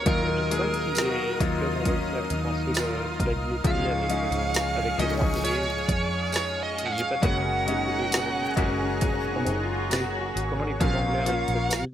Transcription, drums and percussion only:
0.06 kick, closed hi-hat
0.51 closed hi-hat
0.74 closed hi-hat
0.95 snare, closed hi-hat, tambourine
1.40 kick, closed hi-hat
1.85 kick, closed hi-hat
2.30 closed hi-hat
2.74 snare, closed hi-hat, tambourine
3.20 kick, closed hi-hat
3.64 kick, closed hi-hat
4.10 closed hi-hat
4.32 closed hi-hat
4.54 snare, closed hi-hat, tambourine
4.99 closed hi-hat
5.21 kick
5.45 closed hi-hat
5.89 kick, closed hi-hat
6.32 snare, closed hi-hat, tambourine
6.78 closed hi-hat
7.23 kick, closed hi-hat
7.68 closed hi-hat
8.12 snare, closed hi-hat, tambourine
8.57 kick, closed hi-hat
9.01 kick, closed hi-hat
9.47 closed hi-hat
9.91 snare, closed hi-hat, tambourine
10.37 closed hi-hat
10.81 kick, closed hi-hat
11.26 closed hi-hat
11.48 closed hi-hat
11.70 snare, closed hi-hat, tambourine

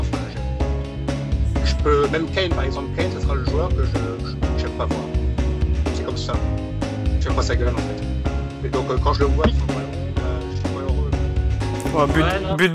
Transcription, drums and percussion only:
0.01 snare, ride
0.13 snare, clap, ride, tambourine
0.37 ride, tambourine
0.60 kick, snare, ride, tambourine
0.84 ride, tambourine
1.08 snare, clap, ride, tambourine
1.32 kick, ride, tambourine
1.55 kick, snare, ride, tambourine
1.79 kick, ride, tambourine
1.91 snare, ride
2.03 snare, clap, ride, tambourine
2.27 ride, tambourine
2.51 kick, snare, ride, tambourine
2.75 ride, tambourine
3.00 snare, clap, ride, tambourine
3.23 kick, ride, tambourine
3.47 kick, snare, ride, tambourine
3.59 ride
3.70 kick, ride, tambourine
3.83 snare, ride
3.95 snare, clap, ride, tambourine
4.19 ride, tambourine
4.42 kick, snare, ride, tambourine
4.66 ride, tambourine
4.91 snare, clap, ride, tambourine
5.14 kick, ride, tambourine
5.38 kick, snare, ride, tambourine
5.61 kick, ride
5.73 snare, ride
5.86 snare, clap, ride, tambourine
6.10 ride, tambourine
6.33 kick, snare, ride
6.57 ride, tambourine
6.82 snare, clap, ride, tambourine
7.06 kick, ride, tambourine
7.29 kick, snare, ride, tambourine
7.53 kick, ride, tambourine
7.66 snare
7.78 snare, clap, ride, tambourine
8.02 ride, tambourine
8.26 kick, snare, ride
8.50 ride, tambourine
8.74 snare, clap, ride, tambourine
8.97 kick, ride, tambourine
9.21 kick, snare, ride, tambourine
9.33 ride
9.44 kick, ride
9.56 snare, ride
9.69 snare, clap, ride, tambourine
9.93 ride, tambourine
10.17 kick, snare, ride
10.41 ride, tambourine
10.65 snare, clap, ride, tambourine
10.89 kick, ride, tambourine
11.12 kick, snare, ride, tambourine
11.24 ride
11.36 kick, ride, tambourine
11.49 snare
11.61 snare, clap, tambourine
11.74 snare
11.85 snare, tambourine
11.98 snare
12.08 kick, snare, crash, tambourine
12.33 ride, tambourine

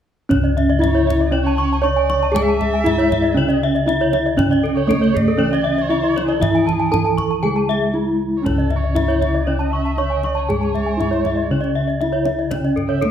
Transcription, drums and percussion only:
0.31 kendang high, kendang low
0.45 kendang slap
0.58 kendang slap, kendang low
0.84 kendang slap, kendang high, kendang low
0.98 kendang slap
1.10 kendang slap, kendang low
1.48 kendang slap
1.74 kendang slap
1.85 kendang slap
2.10 kendang high
2.36 kendang low
2.48 kendang slap
2.61 kendang slap, kendang low
2.86 kendang slap, kendang high, kendang low
2.99 kendang slap
3.12 kendang slap, kendang low
3.50 kendang slap
3.76 kendang slap
3.89 kendang slap, kendang high
4.13 kendang high
4.39 kendang high, kendang low
4.53 kendang slap
4.66 kendang slap
4.91 kendang slap, kendang high, kendang low
5.04 kendang slap
5.17 kendang slap, kendang low
5.55 kendang slap
5.79 kendang slap
5.93 kendang slap
6.18 kendang high
6.42 kendang low
6.56 kendang slap
6.69 kendang slap, kendang low
6.94 kendang slap, kendang high, kendang low
7.06 kendang slap
7.18 kendang slap, kendang low
7.71 kendang slap
8.46 kendang high, kendang low
8.60 kendang slap
8.70 kendang slap, kendang low
8.96 kendang slap, kendang high, kendang low
9.10 kendang slap
9.22 kendang slap, kendang low
9.61 kendang slap
9.86 kendang slap
9.98 kendang slap
10.23 kendang high
10.50 kendang low
10.63 kendang slap
10.76 kendang slap, kendang low
11.00 kendang slap, kendang high, kendang low
11.13 kendang slap
11.25 kendang slap, kendang low
11.64 kendang slap
11.90 kendang slap
12.01 kendang slap, kendang high
12.25 kendang high
12.51 kendang high, kendang low
12.64 kendang slap
12.77 kendang slap, kendang low
13.02 kendang slap, kendang high, kendang low

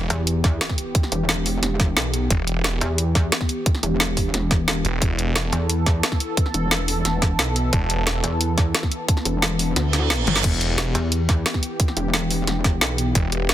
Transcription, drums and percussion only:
0.10 closed hi-hat
0.27 closed hi-hat
0.44 kick, snare, closed hi-hat
0.61 snare, closed hi-hat
0.69 kick, snare
0.78 closed hi-hat
0.95 kick, closed hi-hat
1.03 snare
1.12 closed hi-hat
1.29 snare, closed hi-hat
1.46 open hi-hat
1.63 snare, closed hi-hat
1.80 kick, snare, closed hi-hat
1.97 snare, closed hi-hat
2.14 closed hi-hat
2.30 kick, closed hi-hat
2.47 closed hi-hat
2.64 snare, closed hi-hat
2.81 closed hi-hat
2.98 closed hi-hat
3.15 kick, snare, closed hi-hat
3.32 snare, closed hi-hat
3.41 kick, snare
3.49 closed hi-hat
3.66 kick, closed hi-hat
3.75 snare
3.83 closed hi-hat
4.00 snare, closed hi-hat
4.17 kick, open hi-hat
4.34 snare, closed hi-hat
4.51 kick, snare, closed hi-hat
4.68 snare, closed hi-hat
4.85 closed hi-hat
5.02 kick, closed hi-hat
5.19 closed hi-hat
5.36 snare, closed hi-hat
5.53 closed hi-hat
5.70 closed hi-hat
5.86 kick, snare, closed hi-hat
6.03 snare, closed hi-hat
6.12 kick, snare
6.20 closed hi-hat
6.37 kick, closed hi-hat
6.46 snare
6.54 closed hi-hat
6.71 snare, closed hi-hat
6.88 open hi-hat
7.05 snare, closed hi-hat
7.22 kick, snare, closed hi-hat
7.39 snare, closed hi-hat
7.56 closed hi-hat
7.73 kick, closed hi-hat
7.90 closed hi-hat
8.07 snare, closed hi-hat
8.24 closed hi-hat
8.41 closed hi-hat
8.58 kick, snare, closed hi-hat
8.75 snare, closed hi-hat
8.83 kick, snare
8.92 closed hi-hat
9.08 kick, closed hi-hat
9.17 snare
9.25 closed hi-hat
9.42 snare, closed hi-hat
9.59 open hi-hat
9.76 snare, closed hi-hat
9.93 snare, closed hi-hat
10.10 snare, closed hi-hat
10.27 closed hi-hat, high tom
10.36 snare
10.44 kick, closed hi-hat, crash
10.61 closed hi-hat
10.78 snare, closed hi-hat
10.95 closed hi-hat
11.12 closed hi-hat
11.29 kick, snare, closed hi-hat
11.46 snare, closed hi-hat
11.54 kick, snare
11.63 closed hi-hat
11.80 kick, closed hi-hat
11.88 snare
11.97 closed hi-hat
12.14 snare, closed hi-hat
12.31 open hi-hat
12.47 snare, closed hi-hat
12.64 kick, snare, closed hi-hat
12.81 snare, closed hi-hat
12.98 closed hi-hat
13.15 kick, closed hi-hat
13.32 closed hi-hat
13.49 snare, closed hi-hat

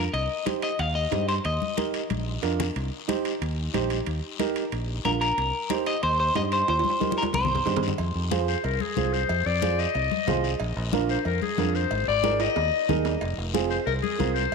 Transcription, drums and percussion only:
0.14 high conga, high timbale, long guiro
0.46 high conga, high timbale, short guiro
0.62 high timbale, short guiro
0.79 high conga, high timbale, long guiro
1.12 high conga, high timbale, low timbale, short guiro
1.29 high timbale, short guiro
1.45 high conga, high timbale, long guiro
1.62 high conga
1.77 high conga, high timbale, short guiro
1.94 high timbale, short guiro
2.10 high conga, high timbale, long guiro
2.43 high timbale, low timbale, short guiro
2.60 low conga, high timbale, short guiro
2.76 high conga, high timbale, long guiro
3.09 high conga, high timbale, short guiro
3.25 high timbale, short guiro
3.42 high conga, high timbale, long guiro
3.74 high conga, high timbale, short guiro
3.90 high timbale, short guiro
4.06 high conga, high timbale, long guiro
4.40 high conga, high timbale, short guiro
4.56 high timbale, short guiro
4.72 high conga, high timbale, long guiro
5.05 high conga, high timbale, low timbale, short guiro
5.21 high timbale, short guiro
5.38 high conga, high timbale, long guiro
5.70 high conga, high timbale, short guiro
5.86 high timbale, short guiro
6.03 high conga, high timbale, long guiro
6.35 high conga, high timbale, low timbale, short guiro
6.52 high timbale, short guiro
6.68 high conga, high timbale, long guiro
6.79 high timbale
6.85 high conga
6.90 high timbale
7.01 high conga, short guiro
7.11 high conga, high timbale
7.17 short guiro
7.23 high conga, high timbale
7.33 high conga, low timbale, long guiro
7.45 low conga
7.55 low conga, low timbale
7.66 low conga, low timbale, short guiro
7.77 low conga, low timbale
7.83 short guiro
7.88 low conga, low timbale
7.98 cowbell, high conga, long guiro
8.31 high conga, short guiro
8.48 short guiro
8.64 cowbell, high conga, long guiro
8.80 high conga
8.97 high conga, short guiro
9.14 short guiro
9.29 cowbell, high conga, long guiro
9.62 high conga, short guiro
9.79 short guiro
9.95 cowbell, high conga, long guiro
10.11 high conga
10.27 high conga, low conga, low timbale, short guiro
10.44 short guiro
10.60 cowbell, high conga, long guiro
10.93 high conga, short guiro
11.09 short guiro
11.25 cowbell, high conga, long guiro
11.42 high conga
11.58 high conga, low timbale, short guiro
11.75 short guiro
11.91 cowbell, high conga, long guiro
12.24 high conga, high timbale, short guiro
12.40 high timbale, short guiro
12.56 cowbell, high conga, low timbale, long guiro
12.89 high conga, low conga, short guiro
13.05 low timbale, short guiro
13.21 cowbell, high conga, long guiro
13.54 high conga, short guiro
13.70 short guiro
13.87 cowbell, high conga, long guiro
14.04 high conga
14.20 high conga, low timbale, short guiro
14.36 short guiro

